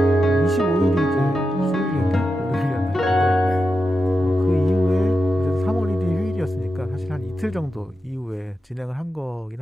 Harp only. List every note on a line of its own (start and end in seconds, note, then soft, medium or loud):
0.00 0.22 C#4 medium
0.00 0.59 D#4 medium
0.00 1.58 F#4 medium
0.00 0.92 A#4 medium
0.23 0.97 C#4 medium
0.59 1.34 D#4 medium
0.97 1.73 C#4 medium
1.35 4.05 D#4 soft
1.74 2.53 C#4 medium
2.14 5.35 A#3 medium
2.54 5.43 C#4 soft
2.95 7.72 F#4 soft
2.99 7.76 A#4 soft
3.03 7.80 C#5 soft
3.07 7.84 F#5 soft